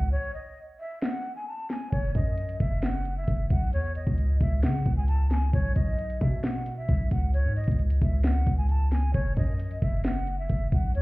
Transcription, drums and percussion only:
1.02 snare loud
1.70 snare medium
1.92 kick loud
1.92 closed hi-hat medium
2.15 kick medium
2.15 closed hi-hat medium
2.38 closed hi-hat medium
2.49 closed hi-hat soft
2.60 kick medium
2.60 closed hi-hat medium
2.82 snare loud
2.82 closed hi-hat medium
3.05 closed hi-hat medium
3.28 kick medium
3.28 closed hi-hat medium
3.50 kick medium
3.50 closed hi-hat medium
3.73 closed hi-hat medium
3.95 closed hi-hat medium
4.07 kick medium
4.18 closed hi-hat medium
4.41 kick medium
4.41 closed hi-hat medium
4.63 snare loud
4.63 closed hi-hat medium
4.86 kick medium
4.86 closed hi-hat medium
5.08 closed hi-hat medium
5.31 snare medium
5.31 closed hi-hat medium
5.53 kick loud
5.53 closed hi-hat medium
5.76 kick medium
5.76 closed hi-hat medium
5.99 closed hi-hat medium
6.10 closed hi-hat soft
6.21 kick medium
6.21 closed hi-hat medium
6.43 snare loud
6.43 closed hi-hat medium
6.66 closed hi-hat medium
6.88 kick medium
6.88 closed hi-hat medium
7.11 kick medium
7.11 closed hi-hat medium
7.34 closed hi-hat medium
7.56 closed hi-hat soft
7.64 kick medium
7.64 closed hi-hat medium
7.71 closed hi-hat medium
7.79 closed hi-hat soft
7.90 closed hi-hat medium
8.02 kick medium
8.02 closed hi-hat medium
8.24 snare loud
8.24 closed hi-hat medium
8.47 kick loud
8.47 closed hi-hat medium
8.69 closed hi-hat medium
8.92 snare medium
8.92 closed hi-hat medium
9.14 kick loud
9.14 closed hi-hat medium
9.37 kick medium
9.37 closed hi-hat medium
9.59 closed hi-hat medium
9.71 closed hi-hat soft
9.82 kick medium
9.82 closed hi-hat medium
10.04 snare loud
10.04 closed hi-hat medium
10.27 closed hi-hat medium
10.49 kick medium
10.49 closed hi-hat medium
10.72 kick loud
10.72 closed hi-hat medium
10.95 closed hi-hat medium

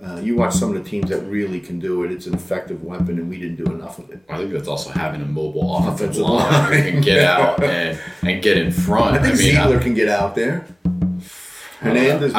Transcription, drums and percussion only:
0.06 high conga soft
0.22 high conga soft
0.38 high conga medium
0.55 high conga medium
0.71 high conga soft
0.86 high conga soft
1.03 high conga medium
1.19 high conga soft
1.35 high conga soft
1.52 high conga soft
1.69 high conga soft
2.02 high conga soft
2.18 high conga soft
2.33 high conga medium
2.50 high conga soft
2.66 high conga soft
2.83 high conga soft
3.00 high conga medium
3.33 high conga soft
3.49 high conga soft
3.66 high conga medium
3.82 high conga soft
3.98 high conga soft
4.15 high conga soft
4.30 high conga soft
4.64 high conga soft
4.80 high conga soft
4.95 high conga medium
5.12 high conga soft
5.29 high conga soft
5.45 high conga soft
5.61 high conga medium
5.79 high conga medium
5.95 high conga soft
6.11 high conga soft
6.27 high conga medium
6.44 high conga soft
6.60 high conga soft
6.77 high conga soft
6.94 high conga soft
7.09 high conga medium
7.26 high conga soft
7.42 high conga soft
7.58 high conga medium
7.74 high conga soft
7.90 high conga soft
8.07 high conga soft
8.23 high conga medium
8.56 high conga medium
8.66 high conga medium
8.78 high conga medium
8.88 high conga medium
8.99 low conga medium
9.10 low conga medium
9.21 low conga medium
9.43 low conga medium
9.54 low conga medium
9.64 low conga medium
9.75 low conga medium
9.87 high conga soft
10.04 high conga soft
10.20 high conga medium
10.37 high conga soft
10.53 high conga soft
10.69 high conga soft
10.85 high conga medium
11.02 high conga medium
11.17 high conga soft

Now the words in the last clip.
Uh, you watch some of the teams that really can do it; it's an effective weapon, and we didn't do enough of it. I think that's also having a mobile offensive, Offensive line, line. who can get out and, and get in front. I think mean, Zeitler can get out there. I, I don't Hernandez, know.